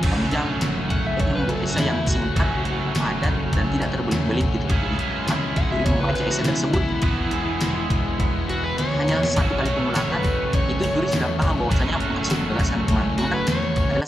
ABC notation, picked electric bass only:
X:1
M:4/4
L:1/8
Q:1/4=103
K:F#m
V:1 name="Picked electric bass" clef=bass
F,,, B,,, F,,, F,,, F,,, F,,, E,, F,,, | F,,,2 F,,, F,,, F,,,2 E,, B,,, | C,, F,, C,, C,, C,, C,, B,, F,, | E,,,2 E,,, E,,, E,,,2 D,, E,, |
F,,, B,,, F,,, F,,, F,,, F,,, E,, F,,, | F,,,2 F,,, F,,, F,,,2 E,, D,, |]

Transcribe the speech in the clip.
panjang, baiknya membuat esai yang singkat, padat, dan tidak terbelit-belit gitu loh. Jadi ketika juri membaca esai tersebut, hanya satu kali pengulangan, itu juri sudah paham bahwasanya maksud gagasan teman-teman adalah